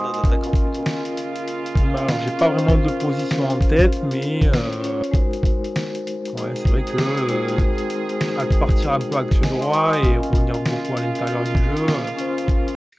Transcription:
Already playing: vibraphone D#5 F#5 G#5 C6 D#6
0.12 vibraphone D#5 G#5, closed hi-hat
0.23 horn section C#3 A#3 F4, vibraphone C#4 F4 A#4, kick, closed hi-hat
0.44 closed hi-hat
0.53 kick, closed hi-hat
0.74 closed hi-hat
0.86 snare, closed hi-hat
1.05 closed hi-hat
1.17 closed hi-hat
1.36 closed hi-hat
1.48 closed hi-hat
1.66 closed hi-hat
1.75 kick, closed hi-hat
1.97 closed hi-hat
2.08 snare, closed hi-hat
2.28 closed hi-hat
2.37 vibraphone C#4 F4 C5, closed hi-hat
2.59 closed hi-hat
2.66 vibraphone C#4 F4 A#4, kick, closed hi-hat
2.88 closed hi-hat
3.00 closed hi-hat
3.19 closed hi-hat
3.31 snare, closed hi-hat
3.50 closed hi-hat
3.61 kick, closed hi-hat
3.79 kick, closed hi-hat
3.93 closed hi-hat
4.11 closed hi-hat
4.22 closed hi-hat
4.42 kick, closed hi-hat
4.53 snare, closed hi-hat
4.73 closed hi-hat
4.81 vibraphone C#4 F4 C#5, closed hi-hat
5.04 closed hi-hat
5.12 vibraphone G#3 D#4 F#4 A#4 C5, kick, closed hi-hat
5.33 closed hi-hat
5.43 kick, closed hi-hat
5.64 closed hi-hat
5.76 snare, closed hi-hat
5.95 closed hi-hat
6.07 closed hi-hat
6.25 closed hi-hat
6.36 horn section D#3 C4 G#4, closed hi-hat
6.56 closed hi-hat
6.65 kick, closed hi-hat
6.87 closed hi-hat
6.98 snare, closed hi-hat
7.17 closed hi-hat
7.26 vibraphone G#3 D#4 F#4 A#4 C5, closed hi-hat
7.48 closed hi-hat
7.57 vibraphone G#3 D#4 F#4 A#4 C5, kick, closed hi-hat
7.78 closed hi-hat
7.90 closed hi-hat
8.09 closed hi-hat
8.21 snare, closed hi-hat
8.40 closed hi-hat
8.51 kick, closed hi-hat
8.69 kick, closed hi-hat
8.82 closed hi-hat
9.01 closed hi-hat
9.12 closed hi-hat
9.31 kick, closed hi-hat
9.42 vibraphone D#5 G#5, snare, closed hi-hat
9.61 vibraphone F#5 C6, closed hi-hat
9.74 vibraphone G#5 D#6, closed hi-hat
9.92 vibraphone D#5 G#5, closed hi-hat
10.03 horn section C#3 A#3 F4, vibraphone C#4 F4 A#4, kick, closed hi-hat
10.23 closed hi-hat
10.33 kick, closed hi-hat
10.54 closed hi-hat
10.65 snare, closed hi-hat
10.85 closed hi-hat
10.97 closed hi-hat
11.15 closed hi-hat
11.27 closed hi-hat
11.46 closed hi-hat
11.55 kick, closed hi-hat
11.77 closed hi-hat
11.88 snare, closed hi-hat
12.07 closed hi-hat
12.17 vibraphone C#4 F4 C5, closed hi-hat
12.38 closed hi-hat
12.46 vibraphone C#4 F4 A#4, kick, closed hi-hat
12.68 closed hi-hat

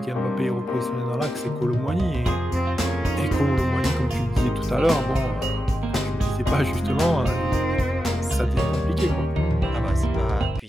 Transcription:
Already playing: grand piano G#2 C#3 G#3 C4 C#4 F4 G4 G#4 C5, analog synth pad F5
0.15 grand piano G2 A#3 C4 D#4 G4 C5, cello G3, analog synth pad A#4 D#5 C6
0.67 grand piano A#3 C4 D#4 G4 C5, cello A#3
1.20 grand piano A#3 C4 D#4 G4 C5, snare
1.35 snare
1.47 high tom
1.62 high tom
1.73 grand piano D#5, mid tom
1.87 grand piano F5, mid tom
1.99 grand piano D#5, floor tom
2.14 grand piano C5, floor tom
2.25 fingered electric bass F2, grand piano C3 F4 G#4 C5, analog synth pad G#3 F5, clean electric guitar G#4, kick, closed hi-hat
2.52 fingered electric bass F2, cello C4, closed hi-hat
2.67 clean electric guitar F4
2.78 fingered electric bass F2, cello C#4, grand piano F4 G#4 A4, snare, clap, closed hi-hat
2.86 grand piano A#4
3.05 fingered electric bass F2, clean electric guitar D#4, kick, closed hi-hat
3.31 fingered electric bass F2, cello C4, grand piano F4 G#4 C5, kick, closed hi-hat
3.58 fingered electric bass F2, kick, closed hi-hat
3.83 fingered electric bass D#2, grand piano F4 G#4 A#4, snare, clap, closed hi-hat
4.11 fingered electric bass G1, cello A#3, clean electric guitar F4, closed hi-hat
4.36 fingered electric bass G#1, grand piano G#2 D#3 G#3 C4 D#4 G4 C5, cello G#3, clean electric guitar D#4, analog synth pad G5, kick, closed hi-hat
4.63 fingered electric bass G#1, closed hi-hat
4.78 clean electric guitar C4
4.88 fingered electric bass G#1, grand piano G#3 C4 D#4 G4 C5, cello C4, snare, clap, closed hi-hat
5.15 fingered electric bass G#1, clean electric guitar D#4, kick, closed hi-hat
5.41 fingered electric bass G#1, grand piano G#3 C4 D#4 G4 D#5, clean electric guitar C4, closed hi-hat
5.68 fingered electric bass G#1, kick, closed hi-hat
5.83 clean electric guitar A#3
5.93 fingered electric bass G1, grand piano G#3 C4 D#4 G4 D#5, snare, clap, closed hi-hat
6.20 fingered electric bass G1, clean electric guitar G#3, kick, snare, closed hi-hat
6.46 fingered electric bass F1, grand piano C3 G#3 C4 D#4 F4 C5, clean electric guitar G#4, analog synth pad F5 D#6, kick, closed hi-hat
6.73 fingered electric bass F1, cello G#3, closed hi-hat
6.88 clean electric guitar F4
6.98 fingered electric bass F1, grand piano G#3 C4 D#4 F4 G4, snare, clap, closed hi-hat
7.25 fingered electric bass F1, cello C4, clean electric guitar D#4, kick, closed hi-hat
7.51 fingered electric bass F1, grand piano G#3 C4 D#4 F4 A#4, kick, closed hi-hat
7.78 fingered electric bass F1, kick, closed hi-hat
8.03 fingered electric bass F1, grand piano G#3 C4 D#4 F4 A#4, cello A#3, snare, clap, closed hi-hat
8.31 fingered electric bass C#2, cello G#3, clean electric guitar F4, closed hi-hat
8.56 fingered electric bass D#2, grand piano A#2 A#3 C#4 D#4 G4 C#5, cello G3, clean electric guitar D#4, analog synth pad G4 D#5 C#6, kick, snare
8.72 snare
8.83 fingered electric bass D#2
8.98 clean electric guitar C#4, snare
9.09 fingered electric bass D#2, grand piano A#3 C#4 D#4 G4 A#4, high tom
9.36 fingered electric bass D#2, cello F3, clean electric guitar D#4, high tom
9.51 mid tom
9.62 fingered electric bass C2, grand piano G2 E4 G4 C5, cello E3, clean electric guitar C4, analog synth pad E5 C6, kick
9.77 mid tom
9.88 fingered electric bass C2, mid tom
10.03 clean electric guitar A#3
10.14 fingered electric bass A#1, grand piano E4 G4 A#4, mid tom
10.29 floor tom
10.41 fingered electric bass G1, clean electric guitar C4, floor tom
10.56 floor tom

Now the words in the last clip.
qu'Mbappé est repositionné dans l'axe, c'est Colomboigny. Et, et Colomboigny, comme tu le disais tout à l'heure, bon, euh, comme tu le disais pas justement, euh, il- Ah, ça devient compliqué, quoi. Ah bah c'est pas. Puis